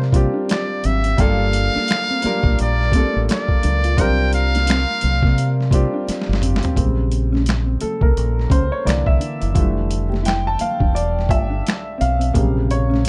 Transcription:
Already playing: C3 G3 C4 D4 F4 A#4
0.02 snare
0.12 G3 C4 D4 F4 G4, kick, closed hi-hat, high conga
0.34 D4
0.48 D5, finger snap, muted clean electric guitar stroke, snare, closed hi-hat
0.83 G#1 C4 E5, closed hi-hat, low conga
1.04 C4, closed hi-hat
1.17 G1 G3 A#3 D4 F4 G4 A4 F5, kick, closed hi-hat, low conga
1.53 muted clean electric guitar stroke, closed hi-hat, muted conga
1.75 D4, muted fingered electric bass stroke, snare, high conga
1.88 finger snap, snare, closed hi-hat
2.09 C4, high conga
2.22 G3 A#3 D4 F4, muted fingered electric bass stroke, muted clean electric guitar stroke, closed hi-hat, muted conga, high conga, low conga
2.26 A#4
2.43 A#1 A#3, kick
2.59 A#1 D5, closed hi-hat
2.81 snare
2.92 G3 A3 C4 D4 F4, kick, closed hi-hat, high conga
2.96 A#3 A4
3.16 A1
3.29 D5, finger snap, muted clean electric guitar stroke, snare, closed hi-hat, muted conga
3.48 kick
3.63 C#2 D4, closed hi-hat, low conga
3.84 F4, closed hi-hat
3.97 C2 G3 C4 D4 F4 A#4 G5, kick, closed hi-hat, muted conga, low conga
4.33 F5, muted clean electric guitar stroke, closed hi-hat
4.55 D4, snare, closed hi-hat, high conga
4.67 C4, finger snap, snare, closed hi-hat, muted conga
4.88 high conga
5.01 C2, muted clean electric guitar stroke, closed hi-hat, muted conga, high conga, low conga
5.23 C3 A#3, kick, snare
5.36 muted clean electric guitar stroke, closed hi-hat, muted conga
5.60 snare
5.71 G3 C4 D4 F4 G4, kick, closed hi-hat, high conga
5.94 D4
6.07 muted fingered electric bass stroke, muted clean electric guitar stroke, snare, closed hi-hat, muted conga
6.22 snare
6.29 G1
6.33 snare
6.42 C4, closed hi-hat, mid tom, muted conga, low conga
6.56 snare
6.63 C4, closed hi-hat, floor tom
6.76 A#1 C#3 G3 A#3 C4, kick, closed hi-hat, low conga
7.12 muted clean electric guitar stroke, closed hi-hat, muted conga
7.33 C#4, snare, high conga
7.46 finger snap, snare, closed hi-hat
7.67 C4
7.81 A4, muted clean electric guitar stroke, muted fingered electric bass stroke, closed hi-hat, muted conga, high conga, low conga
8.01 C2 A#3 A#4, kick
8.17 A#1, closed hi-hat
8.39 snare
8.50 C#2 C#4 C5, kick, closed hi-hat, muted conga, high conga
8.72 C#5
8.85 C2 D3 E3 A#3 D5, muted clean electric guitar stroke, closed hi-hat, muted conga
8.89 finger snap, snare
9.06 C2 E5, kick
9.20 D4, closed hi-hat
9.41 F#1 E4, closed hi-hat
9.54 F1 D3 E3 G3 A3 F4, kick, closed hi-hat, low conga
9.90 muted clean electric guitar stroke, closed hi-hat
10.10 G4, high conga
10.14 snare
10.23 E4 G5, closed hi-hat
10.28 finger snap, snare
10.47 A5
10.59 F5, muted clean electric guitar stroke, muted fingered electric bass stroke, closed hi-hat, muted conga, high conga, low conga
10.80 E1 D4, kick
10.94 D5, muted clean electric guitar stroke, closed hi-hat, muted conga
11.19 snare
11.29 G1 F4 E5, kick, closed hi-hat, muted conga, high conga
11.50 D4
11.64 muted clean electric guitar stroke, closed hi-hat
11.68 finger snap, snare
11.98 B1 C4 F5, closed hi-hat
12.19 C4, closed hi-hat
12.34 A#1 C3 C#3 G3 A#3, kick, closed hi-hat, low conga
12.70 C#5, muted clean electric guitar stroke, closed hi-hat
12.90 C#4, snare, high conga
13.05 closed hi-hat

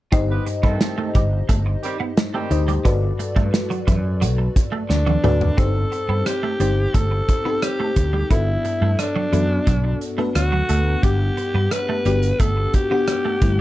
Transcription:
0.12 G1 G2 C4 D#4 G4 C5 D#5, kick, closed hi-hat
0.30 B3 G4 B4
0.47 muted clean electric guitar stroke, closed hi-hat
0.63 G2 D#3 A3 B3 C4 A4, kick
0.81 muted clean electric guitar stroke, snare, closed hi-hat
0.98 A3
1.15 G1 G3, kick, closed hi-hat
1.49 G1 A3, kick, closed hi-hat
1.66 muted clean electric guitar stroke
1.83 D#3 G3 C4 G4, closed hi-hat
2.00 B3
2.17 snare, closed hi-hat
2.34 D#3 G3 A3 C4 G4
2.50 D2 D#4 G4 C5 D#5, muted clean electric guitar stroke, closed hi-hat
2.68 G3, closed hi-hat
2.85 G1 G2 B3 F#4 A4 B4 D5, kick, closed hi-hat
3.19 muted clean electric guitar stroke, closed hi-hat
3.36 G2 A3, kick
3.53 muted clean electric guitar stroke, snare, closed hi-hat
3.70 F#3, closed hi-hat
3.87 F#2 E3, kick, closed hi-hat
4.21 B1 F#3, closed hi-hat
4.38 muted clean electric guitar stroke
4.56 kick, closed hi-hat
4.72 A3
4.89 D2 D4, muted clean electric guitar stroke, snare
5.06 F#3, high tom
5.23 D2 A3 F#4 A4 B4 D5, mid tom
5.41 floor tom
5.57 G1 G2 C4 D#4 G4 A4 C5, kick, closed hi-hat
5.92 muted clean electric guitar stroke, closed hi-hat
6.09 G2 B3
6.26 G4, muted clean electric guitar stroke, cross-stick, closed hi-hat
6.43 A3
6.60 G1 G3 C4 D#4 G4 C5, closed hi-hat
6.94 G1 A3 A4, kick, closed hi-hat
7.11 muted clean electric guitar stroke
7.29 kick, closed hi-hat
7.45 B3 C4 D#4 G4 A4
7.62 G4, cross-stick, closed hi-hat
7.80 A3
7.96 D2, muted clean electric guitar stroke, kick, closed hi-hat
8.13 G3
8.30 G1 G2 B3 D4 E4 F#4 A4, kick, closed hi-hat
8.65 muted clean electric guitar stroke, closed hi-hat
8.81 G2 A3
8.99 D4, muted clean electric guitar stroke, cross-stick, closed hi-hat
9.16 F#3
9.32 F#2 E3 B3 D4 F#4 A4, closed hi-hat
9.67 B1 F#3, kick, closed hi-hat
9.84 muted clean electric guitar stroke
10.01 closed hi-hat
10.18 A3 B3 D4 F#4 B4
10.35 D2 F#4, muted clean electric guitar stroke, cross-stick, closed hi-hat
10.52 F#3
10.69 D2 A3, closed hi-hat
11.03 G1 G2 G3 B3 D4 G4 F#5, kick, closed hi-hat
11.37 muted clean electric guitar stroke, closed hi-hat
11.54 G2 B3
11.71 B4, muted clean electric guitar stroke, cross-stick, closed hi-hat
11.89 A3
12.05 G1 G3 B3 D4 F#4 G4, closed hi-hat
12.22 closed hi-hat
12.40 G1 A3 A4, kick, closed hi-hat
12.57 muted clean electric guitar stroke
12.74 G4, kick, closed hi-hat
12.91 B3 D4 G4 F#5
13.07 cross-stick, closed hi-hat
13.25 A3
13.41 G1 G2 G3 A3 C4 E4, muted clean electric guitar stroke, kick, closed hi-hat

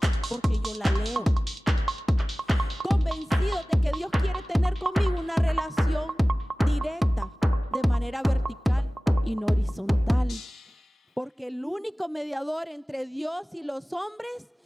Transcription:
0.03 kick, clap, closed hi-hat
0.13 closed hi-hat
0.24 open hi-hat, high woodblock
0.34 closed hi-hat
0.44 kick, closed hi-hat, high woodblock
0.54 closed hi-hat
0.65 open hi-hat, high woodblock
0.75 closed hi-hat
0.85 kick, clap, closed hi-hat
0.95 closed hi-hat, high woodblock
1.06 open hi-hat
1.16 closed hi-hat, high woodblock
1.26 kick, closed hi-hat
1.37 closed hi-hat, high woodblock
1.47 open hi-hat
1.57 closed hi-hat
1.67 kick, clap, closed hi-hat, high woodblock
1.78 closed hi-hat
1.88 open hi-hat, high woodblock
1.98 closed hi-hat
2.08 kick, closed hi-hat, high woodblock
2.19 clap, closed hi-hat
2.29 open hi-hat
2.39 closed hi-hat, high woodblock
2.50 kick, clap, closed hi-hat
2.60 closed hi-hat, high woodblock
2.70 open hi-hat
2.80 closed hi-hat, high woodblock
2.91 kick, closed hi-hat
3.01 closed hi-hat
3.11 open hi-hat, high woodblock
3.21 closed hi-hat
3.32 kick, clap, closed hi-hat, high woodblock
3.42 closed hi-hat
3.52 open hi-hat, high woodblock
3.63 closed hi-hat
3.73 kick, closed hi-hat
3.83 closed hi-hat
3.93 open hi-hat, high woodblock
4.04 closed hi-hat
4.14 kick, clap, closed hi-hat, high woodblock
4.24 closed hi-hat
4.35 open hi-hat, high woodblock
4.45 closed hi-hat
4.55 kick, closed hi-hat
4.65 closed hi-hat, high woodblock
4.76 open hi-hat
4.86 closed hi-hat, high woodblock
4.96 kick, clap, closed hi-hat
5.06 closed hi-hat, high woodblock
5.17 open hi-hat
5.27 closed hi-hat
5.37 kick, closed hi-hat, high woodblock
5.48 clap, closed hi-hat
5.58 open hi-hat, high woodblock
5.68 closed hi-hat
5.78 kick, clap, high woodblock
5.89 closed hi-hat
5.99 open hi-hat
6.09 closed hi-hat, high woodblock
6.19 kick
6.30 closed hi-hat, high woodblock
6.40 open hi-hat
6.50 closed hi-hat, high woodblock
6.61 kick, clap
6.71 closed hi-hat
6.81 open hi-hat, high woodblock
6.91 closed hi-hat
7.02 kick, high woodblock
7.22 open hi-hat, high woodblock
7.33 closed hi-hat
7.43 kick, clap
7.53 high woodblock
7.63 open hi-hat
7.74 closed hi-hat, high woodblock
7.84 kick
7.94 high woodblock
8.04 open hi-hat
8.15 closed hi-hat
8.25 kick, clap, high woodblock
8.46 open hi-hat, high woodblock
8.56 closed hi-hat
8.66 kick, high woodblock
8.76 clap
8.87 open hi-hat
8.97 closed hi-hat, high woodblock
9.07 kick, clap
9.17 high woodblock
9.28 open hi-hat
9.38 closed hi-hat, high woodblock
9.48 kick
9.69 open hi-hat, high woodblock
9.79 closed hi-hat
9.89 kick, clap, high woodblock
10.10 kick

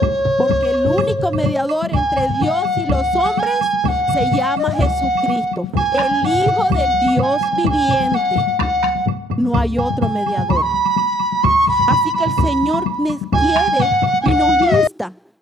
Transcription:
Already playing: C#5
0.02 taiko, taiko low-mid, taiko mid, taiko high, high woodblock
0.25 taiko low-mid, taiko mid
0.39 taiko high
0.49 taiko, taiko low-mid, taiko mid, taiko high, high woodblock
0.63 high woodblock
0.74 high woodblock
0.85 taiko low-mid, taiko mid, taiko high
0.96 taiko low-mid, taiko mid, taiko high, high woodblock
1.08 taiko low-mid, taiko mid
1.19 taiko low-mid, taiko mid
1.32 taiko low-mid, taiko mid, taiko high, high woodblock
1.44 taiko low-mid, taiko mid, taiko high, high woodblock
1.69 high woodblock
1.82 taiko high
1.92 G#5, taiko, taiko low-mid, taiko mid, taiko high, high woodblock
2.16 taiko low-mid, taiko mid, taiko high, high woodblock
2.29 taiko low-mid, taiko mid, taiko high
2.34 G#5
2.40 F#5, taiko low-mid, taiko mid, taiko high, high woodblock
2.65 taiko high, high woodblock
2.76 taiko low-mid, taiko mid, taiko high
2.89 F#5, taiko, taiko low-mid, taiko mid, taiko high, high woodblock
3.13 taiko high
3.25 taiko high, high woodblock
3.37 G#5, taiko high, high woodblock
3.61 taiko high, high woodblock
3.73 taiko high
3.84 F#5, taiko, taiko low-mid, taiko mid, taiko high, high woodblock
4.08 taiko low-mid, taiko mid, taiko high, high woodblock
4.20 taiko low-mid, taiko mid, taiko high
4.31 taiko low-mid, taiko mid, taiko high, high woodblock
4.56 D#5, taiko high, high woodblock
4.67 taiko low-mid, taiko mid, taiko high
4.73 G#5
4.79 F#5, taiko, taiko low-mid, taiko mid, taiko high, high woodblock
5.03 taiko high
5.15 taiko high, high woodblock
5.28 taiko high, high woodblock
5.51 taiko high, high woodblock
5.64 taiko high
5.74 G#5, taiko, taiko low-mid, taiko mid, taiko high, high woodblock
5.98 taiko rim, taiko high, high woodblock
6.11 taiko high
6.22 F#5, taiko low-mid, taiko mid, taiko high, high woodblock
6.34 taiko low-mid, taiko mid
6.46 taiko low-mid, taiko mid, high woodblock
6.59 taiko high
6.69 F#5, taiko, taiko low-mid, taiko mid, taiko high, high woodblock
6.94 taiko high
7.06 taiko high, high woodblock
7.16 taiko low-mid, taiko mid, taiko high, high woodblock
7.22 G#5
7.41 taiko high, high woodblock
7.53 taiko high
7.64 taiko, taiko low-mid, taiko mid, taiko high, high woodblock
7.69 G#5
7.88 taiko low-mid, taiko mid, taiko high, high woodblock
8.00 taiko high
8.12 F#5, taiko high, high woodblock
8.35 taiko low-mid, taiko mid, taiko high, high woodblock
8.47 taiko high
8.59 F#5, taiko rim, taiko, taiko high, high woodblock
8.83 taiko rim, taiko high
8.95 taiko high
9.06 taiko low-mid, taiko mid, taiko high, high woodblock
9.30 taiko low-mid, taiko mid, taiko high, high woodblock
9.43 taiko high
9.54 taiko, taiko low-mid, taiko mid, taiko high, high woodblock
9.77 G#5, taiko low-mid, taiko mid, taiko high, high woodblock
9.90 taiko low-mid, taiko mid, taiko high
10.00 G#5, taiko low-mid, taiko mid, taiko high, high woodblock
10.26 taiko high, high woodblock
10.38 taiko low-mid, taiko mid, taiko high
10.49 B5, taiko, taiko low-mid, taiko mid, taiko high, high woodblock
10.56 C#6
10.62 B5
10.74 taiko high
10.85 taiko high, high woodblock
10.96 taiko high, high woodblock
11.19 taiko high, high woodblock
11.32 taiko high
11.43 C#6, taiko, taiko low-mid, taiko mid, taiko high, high woodblock
11.67 B5, taiko low-mid, taiko mid, taiko high, high woodblock
11.79 taiko low-mid, taiko mid, taiko high
11.91 taiko low-mid, taiko mid, taiko high, high woodblock
12.14 B5, taiko high, high woodblock
12.25 taiko low-mid, taiko mid, taiko high
12.37 taiko, taiko low-mid, taiko mid, taiko high, high woodblock
12.63 taiko high
12.73 taiko high, high woodblock
12.86 taiko high, high woodblock
13.09 taiko high, high woodblock
13.21 taiko high
13.32 G#5, taiko, taiko low-mid, taiko mid, taiko high, high woodblock
13.55 taiko rim, taiko high, high woodblock
13.67 taiko high
13.79 F#5, taiko low-mid, taiko mid, taiko high, high woodblock
13.90 taiko low-mid, taiko mid
14.02 taiko low-mid, taiko mid, taiko high, high woodblock
14.13 taiko high
14.21 G#5
14.26 F#5, taiko, taiko low-mid, taiko mid, taiko high, high woodblock
14.49 taiko high
14.60 taiko high, high woodblock
14.72 D#5, taiko low-mid, taiko mid, taiko high, high woodblock

